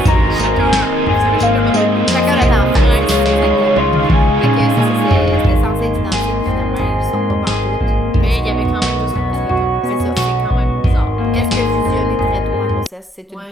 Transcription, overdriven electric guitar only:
0.05 0.39 G#2 medium
0.05 0.39 D#3 medium
0.05 0.39 A#3 medium
0.05 0.39 C4 medium
0.05 0.38 D#4 medium
0.05 0.37 G#4 medium
0.38 0.72 A#3 medium
0.38 0.73 C4 medium
0.38 0.73 D#4 medium
0.38 0.72 G#4 medium
0.72 1.06 G#2 medium
0.72 1.06 D#3 medium
0.72 1.07 A#3 medium
0.72 1.07 C4 loud
0.72 1.06 D#4 medium
0.72 1.04 G#4 medium
1.06 1.38 A#3 soft
1.06 1.39 C4 soft
1.06 1.40 D#4 medium
1.06 1.40 G#4 medium
1.39 1.73 A#3 medium
1.39 1.74 C4 medium
1.39 1.73 D#4 medium
1.39 1.72 G#4 medium
1.73 2.07 A#3 soft
1.73 2.08 C4 soft
1.73 2.08 D#4 soft
1.73 2.07 G#4 medium
2.07 2.41 G#2 medium
2.07 2.41 D#3 medium
2.07 2.42 A#3 medium
2.07 2.42 C4 medium
2.07 2.40 D#4 medium
2.07 2.39 G#4 medium
2.40 2.75 A#3 medium
2.40 2.75 C4 soft
2.40 2.75 D#4 medium
2.40 2.75 G#4 medium
2.74 3.08 C#3 medium
2.74 3.09 G#3 medium
2.74 3.09 D#4 medium
2.74 3.09 F4 medium
2.74 3.07 G#4 medium
3.08 3.42 D#4 soft
3.08 3.42 F4 soft
3.08 3.42 G#4 medium
3.42 3.76 C#3 medium
3.42 3.76 G#3 medium
3.42 3.77 D#4 medium
3.42 3.76 F4 medium
3.42 3.74 G#4 medium
3.75 4.09 D#4 soft
3.75 4.10 F4 soft
3.75 4.09 G#4 soft
4.09 4.43 G#3 medium
4.09 4.44 D#4 medium
4.09 4.44 F4 medium
4.09 4.42 G#4 medium
4.43 4.77 D#4 soft
4.43 4.78 F4 soft
4.43 4.77 G#4 medium
4.77 5.11 C#3 medium
4.77 5.11 G#3 medium
4.77 5.12 D#4 medium
4.77 5.11 F4 medium
4.77 5.09 G#4 medium
5.10 5.46 D#4 medium
5.10 5.45 F4 medium
5.10 5.44 G#4 medium

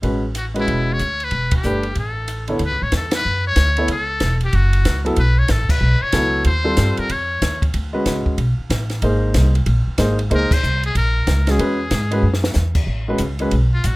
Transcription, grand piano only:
0.02 0.21 G#3 soft
0.02 0.21 C#4 soft
0.02 0.21 F#4 soft
0.02 0.22 B4 medium
0.54 0.97 G#3 medium
0.54 0.97 C#4 medium
0.54 0.97 F#4 medium
0.54 0.98 B4 medium
1.64 1.82 A3 medium
1.64 1.83 D4 medium
1.64 1.83 G4 medium
1.64 1.83 B4 medium
2.48 2.59 D3 medium
2.48 2.59 B3 soft
2.48 2.59 E4 medium
2.48 2.60 A4 soft
2.48 2.60 C#5 medium
3.78 3.88 B3 medium
3.78 3.88 E4 medium
3.78 3.88 A4 medium
3.78 3.89 C#5 medium
5.05 5.16 F#3 medium
5.05 5.16 B3 medium
5.05 5.16 E4 medium
5.05 5.17 A4 medium
6.13 6.45 F#3 medium
6.13 6.46 B3 medium
6.13 6.46 E4 medium
6.13 6.46 A4 medium
6.64 7.07 G3 medium
6.64 7.07 C4 medium
6.64 7.07 F4 medium
6.64 7.07 A4 medium
7.93 8.35 G#3 medium
7.93 8.36 C#4 medium
7.93 8.36 F#4 medium
7.93 8.36 B4 medium
9.02 9.51 A#3 medium
9.02 9.51 D#4 medium
9.02 9.51 G#4 medium
9.02 9.52 C5 medium
9.98 10.17 A#3 medium
9.98 10.17 D#4 medium
9.98 10.17 G#4 medium
9.98 10.17 C5 medium
10.30 10.49 A#3 medium
10.30 10.49 D#4 medium
10.30 10.49 G#4 medium
10.30 10.50 C5 medium
11.47 11.57 G#3 medium
11.47 11.58 C#4 medium
11.47 11.58 F#4 medium
11.47 11.59 G#4 medium
11.59 11.77 G#3 medium
11.59 11.78 C#4 medium
11.59 11.78 F#4 soft
11.59 11.78 B4 medium
12.11 12.22 G#3 medium
12.11 12.22 C#4 medium
12.11 12.23 F#4 medium
12.11 12.23 B4 medium
13.08 13.19 G#3 medium
13.08 13.19 C#4 medium
13.08 13.19 F#4 medium
13.08 13.20 B4 medium
13.40 13.51 G#3 medium
13.40 13.51 C#4 medium
13.40 13.51 F#4 medium
13.40 13.52 B4 medium

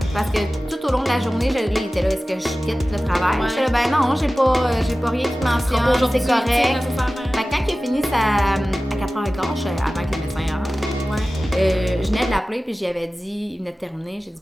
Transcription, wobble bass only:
0.19 0.70 D#2 loud
1.06 1.39 F#2 loud
2.45 2.79 D#2 loud
2.98 3.49 D#2 loud
3.85 4.18 F#2 loud
4.55 5.41 E2 loud
5.77 6.28 C#2 loud
6.64 6.98 E2 loud
8.04 8.37 C#2 loud
8.56 9.07 C#2 loud
9.43 9.77 E2 loud
9.95 11.16 C#2 loud

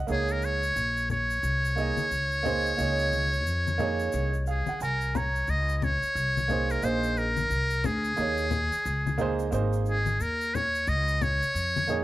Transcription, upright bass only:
0.08 0.73 C#2 medium
0.76 1.40 A#1 medium
1.43 1.95 C2 medium
1.98 muted upright bass stroke soft
2.11 2.75 C#2 medium
2.78 3.46 C#2 loud
3.46 4.10 F2 medium
4.14 4.65 C2 medium
4.81 5.45 C2 medium
5.48 6.00 C#2 loud
6.03 muted upright bass stroke soft
6.15 6.80 C2 medium
6.83 7.47 A#1 loud
7.50 7.82 C2 medium
7.84 8.16 D2 loud
8.17 8.69 D#2 loud
8.72 muted upright bass stroke soft
8.85 9.49 C#2 medium
9.52 10.17 G#1 loud
10.20 10.84 D#2 medium
10.87 11.39 C#2 loud
11.41 muted upright bass stroke soft
11.54 12.03 F2 medium

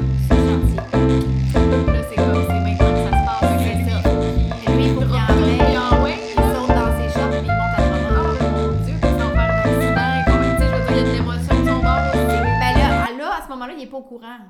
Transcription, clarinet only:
6.69 6.76 C5 medium
6.86 7.14 D5 medium
7.16 7.30 C5 medium
7.32 7.39 D5 medium
7.49 7.81 F5 loud
7.79 8.11 D5 medium
8.10 8.33 A4 medium
8.35 8.42 C5 medium
8.41 8.72 A4 medium
9.18 9.37 D5 medium
9.35 9.66 E5 medium
9.65 9.82 D5 medium
9.81 9.95 E5 medium
9.96 10.25 G5 loud
10.27 10.56 E5 medium
10.60 10.88 C5 medium
10.92 11.19 C5 medium
11.66 11.73 E5 medium
11.83 12.12 F5 medium
12.13 12.27 D5 medium
12.28 12.45 F5 medium
12.44 12.75 A5 loud
12.90 13.06 F5 medium

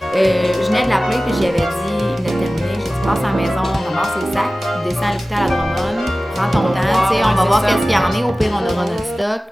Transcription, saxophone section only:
0.00 0.13 A#3 medium
0.00 0.14 D#4 medium
0.00 0.13 F#4 medium
0.00 0.14 C#5 medium
0.15 1.09 A3 medium
0.15 1.09 D#4 medium
0.15 1.09 F#4 medium
0.15 1.09 C5 loud
1.14 1.43 A3 medium
1.14 1.42 D#4 medium
1.14 1.42 F#4 medium
1.14 1.42 B4 medium
1.43 1.59 G3 medium
1.43 1.60 C#4 medium
1.43 1.60 F4 medium
1.43 1.59 A#4 medium
1.61 1.88 A#3 medium
1.61 1.89 F4 medium
1.61 1.88 G4 medium
1.61 1.89 C#5 medium
1.89 2.18 A#3 medium
1.89 2.18 F4 medium
1.89 2.18 G4 medium
1.89 2.18 C5 medium
2.29 2.56 G3 medium
2.29 2.56 C#4 medium
2.29 2.56 F4 medium
2.29 2.56 A#4 medium
2.60 2.76 G#3 medium
2.60 2.76 C#4 medium
2.60 2.76 F4 medium
2.60 2.76 C5 medium
2.77 2.88 G3 medium
2.77 2.88 C#4 medium
2.77 2.88 F4 medium
2.77 2.88 A#4 medium
2.89 3.17 A#3 medium
2.89 3.17 F4 medium
2.89 3.17 G4 medium
2.89 3.17 C#5 medium
3.18 3.46 A#3 medium
3.18 3.46 E4 medium
3.18 3.46 G4 medium
3.18 3.46 C5 medium
3.48 3.75 A#3 medium
3.48 3.75 E4 medium
3.48 3.76 G4 medium
3.48 3.75 C#5 medium
3.76 3.91 G#3 medium
3.76 3.92 D#4 medium
3.76 3.91 F4 medium
3.76 3.92 C5 medium
3.94 4.20 D#4 medium
3.94 4.20 G#4 medium
3.94 4.20 C5 medium
3.94 4.20 F5 medium
4.35 4.61 C4 medium
4.35 4.61 F4 medium
4.35 4.61 G#4 medium
4.35 4.61 D#5 medium
4.64 4.90 C4 medium
4.64 4.90 F4 medium
4.64 4.90 G#4 medium
4.64 4.90 D#5 medium
4.96 5.11 C4 medium
4.96 5.11 F4 medium
4.96 5.11 G#4 medium
4.96 5.11 D5 medium
5.50 5.77 F4 medium
5.50 5.76 C5 medium
5.50 5.76 D5 medium
5.50 5.77 G5 loud
5.78 6.07 G#3 medium
5.78 6.07 D4 medium
5.78 6.07 F4 medium
5.78 6.07 C5 medium
6.08 6.24 G3 medium
6.08 6.25 C#4 medium
6.08 6.24 F4 medium
6.08 6.25 A#4 medium
6.25 6.36 G3 medium
6.25 6.36 C#4 medium
6.25 6.36 F4 medium
6.25 6.36 A#4 medium
6.36 6.54 A#3 medium
6.36 6.54 F4 medium
6.36 6.53 G4 medium
6.36 6.54 C#5 medium
6.54 6.83 A#3 medium
6.54 6.83 E4 medium
6.54 6.83 G4 medium
6.54 6.83 C5 medium
6.85 6.95 G3 medium
6.85 6.95 C#4 medium
6.85 6.95 E4 medium
6.85 6.95 A#4 medium
6.97 7.05 A#3 medium
6.97 7.04 E4 medium
6.97 7.04 G4 medium
6.97 7.04 C#5 medium
7.16 8.27 C4 medium
7.16 8.27 F4 medium
7.16 8.26 G#4 medium
7.16 8.27 D5 medium

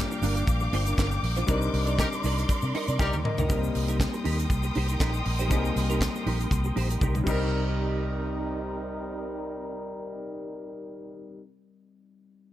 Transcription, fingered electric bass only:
0.22 0.41 G1 loud
0.48 0.67 A#1 loud
0.73 0.92 G1 loud
0.98 1.17 G1 loud
1.23 1.42 A#1 loud
1.48 1.68 C2 medium
1.74 2.03 C2 loud
2.24 2.43 C2 loud
2.63 2.72 C3 loud
2.88 2.97 C3 loud
3.00 3.10 C2 loud
3.14 3.22 D#2 medium
3.38 3.47 C2 medium
3.50 3.69 C2 loud
3.75 4.05 C2 loud
4.26 4.45 D#2 loud
4.50 4.69 C2 medium
4.76 4.95 C2 loud
5.00 5.20 A#1 loud
5.26 5.51 A#1 loud
5.51 5.70 C2 loud
5.76 6.06 C2 loud
6.26 6.46 A#1 medium
6.51 6.71 C2 medium
6.76 6.96 A#1 loud
7.01 7.21 C2 loud
7.27 11.40 C2 loud

